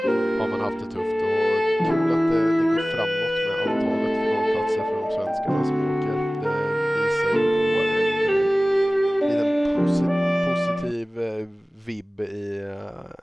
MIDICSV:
0, 0, Header, 1, 3, 480
1, 0, Start_track
1, 0, Key_signature, -2, "minor"
1, 0, Tempo, 900901
1, 25, Time_signature, 4, 2, 24, 8
1, 1944, Tempo, 913242
1, 5761, End_track
2, 0, Start_track
2, 0, Title_t, "Alto saxophone"
2, 0, Program_c, 0, 65
2, 42, Note_on_c, 0, 70, 72
2, 421, Note_off_c, 0, 70, 0
2, 517, Note_on_c, 0, 69, 69
2, 1012, Note_on_c, 0, 64, 64
2, 1020, Note_off_c, 0, 69, 0
2, 1480, Note_on_c, 0, 71, 64
2, 1488, Note_off_c, 0, 64, 0
2, 1959, Note_on_c, 0, 69, 64
2, 1967, Note_off_c, 0, 71, 0
2, 2819, Note_off_c, 0, 69, 0
2, 2930, Note_on_c, 0, 66, 50
2, 3380, Note_off_c, 0, 66, 0
2, 3417, Note_on_c, 0, 70, 65
2, 3893, Note_on_c, 0, 69, 79
2, 3901, Note_off_c, 0, 70, 0
2, 4380, Note_on_c, 0, 67, 81
2, 4387, Note_off_c, 0, 69, 0
2, 4845, Note_off_c, 0, 67, 0
2, 4868, Note_on_c, 0, 62, 68
2, 5325, Note_on_c, 0, 74, 79
2, 5333, Note_off_c, 0, 62, 0
2, 5702, Note_off_c, 0, 74, 0
2, 5761, End_track
3, 0, Start_track
3, 0, Title_t, "Grand piano"
3, 0, Program_c, 1, 0
3, 0, Control_c, 1, 64, 127
3, 19, Note_on_c, 1, 43, 37
3, 22, Note_on_c, 1, 55, 34
3, 31, Note_on_c, 1, 58, 33
3, 32, Control_c, 1, 64, 0
3, 36, Note_on_c, 1, 65, 31
3, 44, Note_on_c, 1, 67, 38
3, 112, Control_c, 1, 64, 127
3, 957, Note_on_c, 1, 40, 40
3, 970, Note_on_c, 1, 52, 33
3, 980, Note_off_c, 1, 43, 0
3, 982, Note_off_c, 1, 55, 0
3, 986, Note_on_c, 1, 62, 35
3, 987, Note_off_c, 1, 58, 0
3, 989, Note_off_c, 1, 65, 0
3, 990, Control_c, 1, 64, 0
3, 993, Note_off_c, 1, 67, 0
3, 1003, Note_on_c, 1, 66, 35
3, 1011, Note_on_c, 1, 68, 39
3, 1094, Control_c, 1, 64, 127
3, 1930, Note_off_c, 1, 40, 0
3, 1937, Note_off_c, 1, 52, 0
3, 1944, Note_on_c, 1, 45, 34
3, 1944, Note_on_c, 1, 60, 29
3, 1945, Note_off_c, 1, 62, 0
3, 1945, Note_on_c, 1, 55, 31
3, 1948, Note_on_c, 1, 63, 31
3, 1949, Control_c, 1, 64, 0
3, 1951, Note_on_c, 1, 69, 41
3, 1953, Note_off_c, 1, 66, 0
3, 1957, Note_off_c, 1, 68, 0
3, 2056, Control_c, 1, 64, 127
3, 2423, Note_on_c, 1, 72, 30
3, 2545, Note_on_c, 1, 74, 29
3, 2650, Note_off_c, 1, 72, 0
3, 2665, Note_on_c, 1, 75, 35
3, 2752, Note_off_c, 1, 74, 0
3, 2794, Note_on_c, 1, 79, 34
3, 2811, Note_off_c, 1, 75, 0
3, 2897, Note_off_c, 1, 60, 0
3, 2903, Note_off_c, 1, 45, 0
3, 2904, Note_off_c, 1, 55, 0
3, 2904, Note_on_c, 1, 38, 37
3, 2905, Note_off_c, 1, 63, 0
3, 2905, Note_on_c, 1, 60, 31
3, 2907, Note_off_c, 1, 69, 0
3, 2908, Note_on_c, 1, 50, 36
3, 2909, Control_c, 1, 64, 0
3, 2910, Note_on_c, 1, 66, 32
3, 2910, Note_on_c, 1, 72, 40
3, 2957, Note_off_c, 1, 79, 0
3, 2991, Control_c, 1, 64, 127
3, 3869, Note_off_c, 1, 50, 0
3, 3872, Note_off_c, 1, 38, 0
3, 3873, Note_off_c, 1, 60, 0
3, 3873, Note_on_c, 1, 43, 36
3, 3875, Note_off_c, 1, 66, 0
3, 3876, Note_off_c, 1, 72, 0
3, 3876, Note_on_c, 1, 50, 31
3, 3876, Note_on_c, 1, 58, 33
3, 3879, Control_c, 1, 64, 0
3, 3880, Note_on_c, 1, 69, 34
3, 3881, Note_on_c, 1, 65, 32
3, 3968, Control_c, 1, 64, 127
3, 5150, Note_on_c, 1, 53, 34
3, 5157, Note_on_c, 1, 60, 32
3, 5161, Note_on_c, 1, 67, 33
3, 5166, Note_on_c, 1, 70, 38
3, 5761, Note_off_c, 1, 43, 0
3, 5761, Note_off_c, 1, 50, 0
3, 5761, Note_off_c, 1, 53, 0
3, 5761, Note_off_c, 1, 58, 0
3, 5761, Note_off_c, 1, 60, 0
3, 5761, Note_off_c, 1, 65, 0
3, 5761, Note_off_c, 1, 67, 0
3, 5761, Note_off_c, 1, 69, 0
3, 5761, Note_off_c, 1, 70, 0
3, 5761, End_track
0, 0, End_of_file